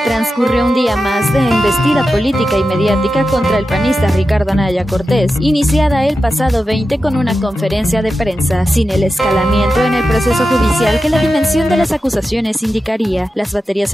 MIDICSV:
0, 0, Header, 1, 5, 480
1, 0, Start_track
1, 0, Key_signature, -3, "minor"
1, 0, Tempo, 550964
1, 1066, Time_signature, 4, 2, 24, 8
1, 10315, End_track
2, 0, Start_track
2, 0, Title_t, "Tenor saxophone"
2, 0, Program_c, 0, 66
2, 0, Note_on_c, 0, 62, 91
2, 342, Note_off_c, 0, 62, 0
2, 348, Note_on_c, 0, 60, 81
2, 793, Note_off_c, 0, 60, 0
2, 830, Note_on_c, 0, 67, 95
2, 1275, Note_off_c, 0, 67, 0
2, 1313, Note_on_c, 0, 65, 103
2, 1756, Note_off_c, 0, 65, 0
2, 1800, Note_on_c, 0, 63, 89
2, 1905, Note_off_c, 0, 63, 0
2, 2032, Note_on_c, 0, 60, 80
2, 2475, Note_off_c, 0, 60, 0
2, 2512, Note_on_c, 0, 60, 85
2, 2955, Note_off_c, 0, 60, 0
2, 2992, Note_on_c, 0, 60, 89
2, 3098, Note_off_c, 0, 60, 0
2, 3229, Note_on_c, 0, 62, 84
2, 3673, Note_off_c, 0, 62, 0
2, 8007, Note_on_c, 0, 60, 96
2, 8502, Note_on_c, 0, 67, 116
2, 8515, Note_off_c, 0, 60, 0
2, 8965, Note_off_c, 0, 67, 0
2, 8971, Note_on_c, 0, 65, 101
2, 9425, Note_off_c, 0, 65, 0
2, 9463, Note_on_c, 0, 63, 89
2, 9572, Note_off_c, 0, 63, 0
2, 9711, Note_on_c, 0, 63, 98
2, 10157, Note_off_c, 0, 63, 0
2, 10193, Note_on_c, 0, 63, 96
2, 10315, Note_off_c, 0, 63, 0
2, 10315, End_track
3, 0, Start_track
3, 0, Title_t, "Clean electric guitar"
3, 0, Program_c, 1, 27
3, 1065, Note_on_c, 1, 51, 91
3, 1209, Note_off_c, 1, 51, 0
3, 1312, Note_on_c, 1, 48, 76
3, 1454, Note_off_c, 1, 48, 0
3, 1546, Note_on_c, 1, 48, 86
3, 1619, Note_off_c, 1, 48, 0
3, 1670, Note_on_c, 1, 51, 70
3, 1813, Note_off_c, 1, 51, 0
3, 2033, Note_on_c, 1, 48, 91
3, 2174, Note_off_c, 1, 48, 0
3, 2390, Note_on_c, 1, 51, 79
3, 2460, Note_off_c, 1, 51, 0
3, 2508, Note_on_c, 1, 55, 86
3, 2650, Note_off_c, 1, 55, 0
3, 2745, Note_on_c, 1, 51, 77
3, 2888, Note_off_c, 1, 51, 0
3, 2980, Note_on_c, 1, 53, 90
3, 3125, Note_off_c, 1, 53, 0
3, 3220, Note_on_c, 1, 50, 72
3, 3364, Note_off_c, 1, 50, 0
3, 3462, Note_on_c, 1, 50, 79
3, 3535, Note_off_c, 1, 50, 0
3, 3597, Note_on_c, 1, 53, 80
3, 3736, Note_off_c, 1, 53, 0
3, 3952, Note_on_c, 1, 50, 90
3, 4093, Note_off_c, 1, 50, 0
3, 4310, Note_on_c, 1, 53, 75
3, 4379, Note_off_c, 1, 53, 0
3, 4430, Note_on_c, 1, 55, 90
3, 4571, Note_off_c, 1, 55, 0
3, 4667, Note_on_c, 1, 51, 81
3, 4809, Note_off_c, 1, 51, 0
3, 4899, Note_on_c, 1, 51, 97
3, 5043, Note_off_c, 1, 51, 0
3, 5146, Note_on_c, 1, 48, 68
3, 5288, Note_off_c, 1, 48, 0
3, 5375, Note_on_c, 1, 48, 92
3, 5450, Note_off_c, 1, 48, 0
3, 5496, Note_on_c, 1, 51, 76
3, 5642, Note_off_c, 1, 51, 0
3, 5855, Note_on_c, 1, 48, 81
3, 6000, Note_off_c, 1, 48, 0
3, 6222, Note_on_c, 1, 51, 77
3, 6293, Note_off_c, 1, 51, 0
3, 6347, Note_on_c, 1, 55, 90
3, 6489, Note_off_c, 1, 55, 0
3, 6584, Note_on_c, 1, 51, 72
3, 6727, Note_off_c, 1, 51, 0
3, 6830, Note_on_c, 1, 53, 98
3, 6971, Note_off_c, 1, 53, 0
3, 7061, Note_on_c, 1, 50, 83
3, 7205, Note_off_c, 1, 50, 0
3, 7306, Note_on_c, 1, 50, 90
3, 7377, Note_off_c, 1, 50, 0
3, 7430, Note_on_c, 1, 53, 78
3, 7572, Note_off_c, 1, 53, 0
3, 7789, Note_on_c, 1, 50, 87
3, 7931, Note_off_c, 1, 50, 0
3, 8149, Note_on_c, 1, 53, 69
3, 8219, Note_off_c, 1, 53, 0
3, 8270, Note_on_c, 1, 55, 80
3, 8412, Note_off_c, 1, 55, 0
3, 8504, Note_on_c, 1, 51, 67
3, 8647, Note_off_c, 1, 51, 0
3, 8747, Note_on_c, 1, 51, 101
3, 8890, Note_off_c, 1, 51, 0
3, 8988, Note_on_c, 1, 48, 75
3, 9131, Note_off_c, 1, 48, 0
3, 9227, Note_on_c, 1, 48, 82
3, 9299, Note_off_c, 1, 48, 0
3, 9337, Note_on_c, 1, 51, 72
3, 9484, Note_off_c, 1, 51, 0
3, 9699, Note_on_c, 1, 48, 84
3, 9845, Note_off_c, 1, 48, 0
3, 10183, Note_on_c, 1, 55, 86
3, 10315, Note_off_c, 1, 55, 0
3, 10315, End_track
4, 0, Start_track
4, 0, Title_t, "Fingered electric bass"
4, 0, Program_c, 2, 33
4, 1063, Note_on_c, 2, 48, 109
4, 1281, Note_off_c, 2, 48, 0
4, 1305, Note_on_c, 2, 43, 80
4, 1416, Note_off_c, 2, 43, 0
4, 1549, Note_on_c, 2, 48, 93
4, 1658, Note_off_c, 2, 48, 0
4, 1787, Note_on_c, 2, 48, 76
4, 1896, Note_off_c, 2, 48, 0
4, 2031, Note_on_c, 2, 43, 118
4, 2138, Note_off_c, 2, 43, 0
4, 2269, Note_on_c, 2, 43, 96
4, 2484, Note_off_c, 2, 43, 0
4, 2987, Note_on_c, 2, 43, 103
4, 3096, Note_off_c, 2, 43, 0
4, 3228, Note_on_c, 2, 43, 86
4, 3336, Note_off_c, 2, 43, 0
4, 3461, Note_on_c, 2, 41, 118
4, 3679, Note_off_c, 2, 41, 0
4, 3708, Note_on_c, 2, 38, 93
4, 3816, Note_off_c, 2, 38, 0
4, 3938, Note_on_c, 2, 55, 114
4, 4050, Note_off_c, 2, 55, 0
4, 4177, Note_on_c, 2, 43, 97
4, 4289, Note_off_c, 2, 43, 0
4, 4424, Note_on_c, 2, 48, 90
4, 4640, Note_off_c, 2, 48, 0
4, 4898, Note_on_c, 2, 36, 116
4, 5117, Note_off_c, 2, 36, 0
4, 5137, Note_on_c, 2, 43, 80
4, 5249, Note_off_c, 2, 43, 0
4, 5378, Note_on_c, 2, 36, 97
4, 5490, Note_off_c, 2, 36, 0
4, 5620, Note_on_c, 2, 36, 82
4, 5731, Note_off_c, 2, 36, 0
4, 5852, Note_on_c, 2, 43, 117
4, 5967, Note_off_c, 2, 43, 0
4, 6099, Note_on_c, 2, 43, 88
4, 6318, Note_off_c, 2, 43, 0
4, 6822, Note_on_c, 2, 31, 113
4, 6932, Note_off_c, 2, 31, 0
4, 7058, Note_on_c, 2, 31, 79
4, 7170, Note_off_c, 2, 31, 0
4, 7299, Note_on_c, 2, 29, 104
4, 7518, Note_off_c, 2, 29, 0
4, 7543, Note_on_c, 2, 38, 90
4, 7653, Note_off_c, 2, 38, 0
4, 7783, Note_on_c, 2, 43, 107
4, 7893, Note_off_c, 2, 43, 0
4, 8024, Note_on_c, 2, 31, 95
4, 8134, Note_off_c, 2, 31, 0
4, 8260, Note_on_c, 2, 36, 90
4, 8479, Note_off_c, 2, 36, 0
4, 8744, Note_on_c, 2, 36, 113
4, 8961, Note_off_c, 2, 36, 0
4, 8981, Note_on_c, 2, 43, 86
4, 9093, Note_off_c, 2, 43, 0
4, 9219, Note_on_c, 2, 36, 92
4, 9332, Note_off_c, 2, 36, 0
4, 9467, Note_on_c, 2, 36, 79
4, 9577, Note_off_c, 2, 36, 0
4, 9707, Note_on_c, 2, 43, 115
4, 9817, Note_off_c, 2, 43, 0
4, 9949, Note_on_c, 2, 43, 93
4, 10166, Note_off_c, 2, 43, 0
4, 10315, End_track
5, 0, Start_track
5, 0, Title_t, "Muted fingered electric bass strokes"
5, 1675, Note_on_c, 9, 29, 39
5, 1762, Note_off_c, 9, 29, 0
5, 1914, Note_on_c, 9, 29, 38
5, 2001, Note_off_c, 9, 29, 0
5, 2158, Note_on_c, 9, 29, 39
5, 2245, Note_off_c, 9, 29, 0
5, 2874, Note_on_c, 9, 29, 37
5, 2961, Note_off_c, 9, 29, 0
5, 3823, Note_on_c, 9, 29, 41
5, 3911, Note_off_c, 9, 29, 0
5, 4057, Note_on_c, 9, 29, 38
5, 4144, Note_off_c, 9, 29, 0
5, 5506, Note_on_c, 9, 29, 40
5, 5593, Note_off_c, 9, 29, 0
5, 5745, Note_on_c, 9, 29, 36
5, 5832, Note_off_c, 9, 29, 0
5, 5978, Note_on_c, 9, 29, 45
5, 6065, Note_off_c, 9, 29, 0
5, 6705, Note_on_c, 9, 29, 38
5, 6792, Note_off_c, 9, 29, 0
5, 7666, Note_on_c, 9, 29, 34
5, 7753, Note_off_c, 9, 29, 0
5, 7905, Note_on_c, 9, 29, 36
5, 7992, Note_off_c, 9, 29, 0
5, 9348, Note_on_c, 9, 29, 42
5, 9435, Note_off_c, 9, 29, 0
5, 9589, Note_on_c, 9, 29, 39
5, 9676, Note_off_c, 9, 29, 0
5, 9831, Note_on_c, 9, 29, 41
5, 9918, Note_off_c, 9, 29, 0
5, 10315, End_track
0, 0, End_of_file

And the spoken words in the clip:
Transcurrió un día más de embestida política y mediática el panista Ricardo Anaya Cortés, iniciada el pasado 20 con una conferencia de prensa, sin el escalamiento en el proceso judicial que la dimensión de las acusaciones indicaría, las baterías